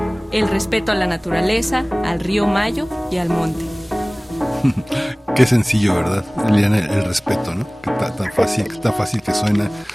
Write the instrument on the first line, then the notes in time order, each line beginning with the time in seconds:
grand piano
0.07 E4 G#4
0.18 E4 G#4
0.41 F#2 A3 E4 G#4
0.67 E3
0.92 D#4 F#4
1.30 G#3 D#4 F#4
1.56 E3
1.67 E3
1.91 G#3 D#4 F#4
2.05 D#4 F#4
2.17 D#4 F#4
2.31 E3
2.42 G#3 D#4 F#4
2.66 E3
2.91 D#4 F#4
3.30 G#3 D#4 F#4
3.54 E3
3.66 E3
3.91 G#3 D#4 F#4
4.04 D#4 F#4
4.16 D#4 F#4
4.30 E3
4.41 B2 A3 C#4 D#4
4.90 C#4 D#4
5.28 B2 A3 C#4 D#4
5.89 B2 A3 C#4 D#4
6.03 C#4 D#4
6.13 C#4
6.38 B2 A3 C#4 D#4
6.89 C#4 D#4
7.26 B2 A3 C#4 D#4
7.87 B2 A3 C#4 D#4
8.02 C#4 D#4
8.12 C#4 D#4
8.37 G#3 D#4 F#4
8.62 E3
8.88 D#4 F#4
9.27 G#3 D#4 F#4
9.52 E3
9.64 E3